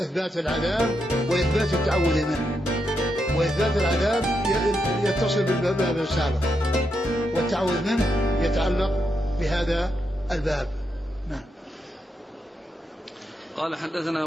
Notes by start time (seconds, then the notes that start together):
0.47 G1 D3 F3 A#3 D4 G4
0.78 A#1 D3 F3 A#3 D4 G4 A#4
0.98 A#3 D4 G4 A4
1.10 C2 D3 F3 A#3 D4 G4 A#4
1.28 A#3 D4 G4 C5
1.41 D2 D3 A3 C4 F#4 A4
1.51 C5
1.60 D5
1.73 D3 A3 C4 F#4 A4
1.91 C4 F#4 A4 C5
2.04 D3 A3 C4 F#4 A4
2.22 C4 F#4 A4
2.34 G1 D3 F3 A#3 D4 G4
2.66 D3 F3 A#3 D4 G4 A#4
2.84 A#3 D4 G4 A4
2.96 D3 F3 A#3 D4 G4 A#4
3.15 A#3 D4 G4 C5
3.27 D2 D3 A3 C4 F#4 A4
3.49 D5
3.59 D3 A3 C4 F#4 A4
3.78 C4 F#4 A4 C5
3.90 D3 A3 C4 F#4 A4 D5
4.09 C4 F#4 A4
4.13 F#5
4.21 G1 D3 F3 A#3 D4 G4 G5
4.45 A5
4.52 A1 D3 F3 A#3 D4 G4
4.71 A#3 D4 G4 G5
4.84 A#1 D3 F3 A#3 D4 G4
5.03 A#3 D4 G4 D5
5.16 C2 C3 G3 A#3 D#4 G4
5.47 C3 G3 A#3 D#4 G4
5.65 A#3 D#4 G4
5.78 C3 G3 A#3 D#4 G4
5.97 A#3 D#4 G4
6.10 D2 D3 A3 C4 F#4 A4
6.42 D3 A3 C4 F#4 A4 A#4
6.60 C4 F#4 A4
6.65 A4
6.73 D3 A3 C4 F#4 A4 C5
6.91 C4 F#4 A4 A#4
7.03 G1 D3 F3 A#3 D4 G4
7.35 D3 F3 A#3 D4 G4
7.54 A#3 D4 G4
7.67 D3 F3 A#3 D4 G4
7.86 A#3 D4 G4
7.97 G1 G2 D3 F3 A#3 D4 G4 D5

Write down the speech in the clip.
إثبات العذاب وإثبات التعوذ منه. وإثبات العذاب يتصل بالباب السابق. والتعوذ منه يتعلق بهذا الباب. نعم. قال حدثنا